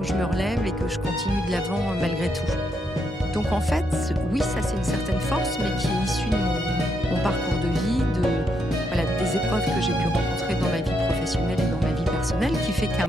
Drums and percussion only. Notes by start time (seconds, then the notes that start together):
0.09 snare, closed hi-hat
0.33 kick, closed hi-hat
0.57 kick, closed hi-hat
0.80 kick, closed hi-hat
1.05 snare, closed hi-hat
1.29 kick, closed hi-hat
1.52 closed hi-hat
1.76 closed hi-hat
2.00 snare, closed hi-hat
2.24 closed hi-hat
2.48 kick, closed hi-hat
2.72 closed hi-hat
2.96 snare, closed hi-hat
3.20 kick, closed hi-hat
3.44 kick, closed hi-hat
3.68 kick, closed hi-hat
3.92 snare, closed hi-hat
4.16 kick, closed hi-hat
4.40 kick, crash
4.64 kick, ride
4.88 snare, ride, tambourine
5.12 kick, ride
5.24 snare
5.36 ride
5.60 ride
5.84 snare, ride, tambourine
6.07 ride
6.32 kick, ride
6.55 ride
6.79 snare, ride, tambourine
7.03 kick, ride
7.15 snare
7.27 ride
7.51 kick, ride
7.75 snare, ride, tambourine
7.99 kick, ride
8.23 kick, ride
8.47 kick, ride
8.71 snare, ride, tambourine
8.95 kick, ride
9.07 snare
9.19 ride
9.43 ride
9.66 snare, ride, tambourine
9.91 ride
10.15 kick, ride
10.38 ride
10.62 snare, ride, tambourine
10.87 kick, ride
11.10 kick, ride
11.34 kick, ride
11.58 snare, ride, tambourine
11.82 kick, open hi-hat, ride
12.06 kick, hi-hat pedal, ride
12.30 kick, ride
12.54 snare, ride, tambourine
12.78 kick, ride
13.02 ride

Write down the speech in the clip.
que je me relève et que je continue de l'avant malgré tout. Donc en fait, oui, ça c'est une certaine force, mais qui est issue de mon, parcours de vie, de voilà des épreuves que j'ai pu rencontrer dans ma vie professionnelle et dans ma vie personnelle, qui fait qu'à un